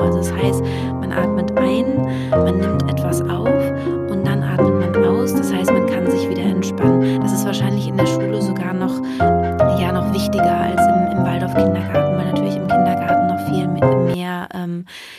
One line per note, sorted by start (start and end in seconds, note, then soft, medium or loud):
0.00 2.32 F2 soft
0.00 1.16 G#4 soft
0.00 0.42 C5 medium
0.39 1.93 C3 soft
0.39 1.21 A#4 medium
0.81 1.56 C4 soft
1.17 2.32 G#3 soft
1.17 1.55 C5 medium
1.57 2.33 C4 soft
1.57 2.31 C5 medium
1.97 2.34 C3 soft
2.32 4.56 F2 medium
2.32 3.44 A#4 medium
2.32 3.50 D#5 medium
2.73 4.18 C#3 soft
3.11 3.85 F4 soft
3.46 4.57 C#4 soft
3.46 4.27 C#5 medium
3.86 4.58 F4 soft
4.24 4.59 C#3 soft
4.58 6.78 G2 medium
4.58 5.66 G4 medium
4.58 4.98 C5 medium
4.95 6.40 G3 soft
4.95 5.65 A#4 medium
5.34 6.06 C#4 soft
5.68 6.79 A#3 soft
5.68 6.03 C5 medium
6.05 6.81 C#4 soft
6.05 6.84 A#4 medium
6.45 6.82 G3 soft
6.81 7.59 C3 medium
6.81 7.97 C4 medium
6.81 7.96 G#4 medium
7.21 7.98 G#3 soft
7.60 7.98 C3 soft
7.99 9.18 C3 soft
7.99 9.18 E4 medium
7.99 8.86 C5 medium
8.40 9.19 G3 soft
8.81 9.20 C4 soft
9.20 11.52 F2 medium
9.20 10.36 G#4 medium
9.20 9.62 F5 medium
9.60 11.13 C3 soft
9.60 10.41 D#5 medium
10.02 10.77 G#3 soft
10.38 11.53 F3 soft
10.38 10.76 F5 medium
10.77 11.54 G#3 soft
10.77 11.52 F5 medium
11.17 11.55 C3 soft
11.55 13.79 G2 medium
11.55 12.68 B4 medium
11.55 11.92 E5 medium
11.94 13.42 D3 soft
11.94 12.68 D5 medium
12.33 13.08 D4 soft
12.70 13.79 B3 soft
12.70 13.07 F5 medium
13.08 13.81 D4 soft
13.08 13.78 F5 medium
13.47 13.82 D3 soft
13.82 14.14 C3 medium
13.82 14.14 G#4 medium
13.82 14.14 C5 medium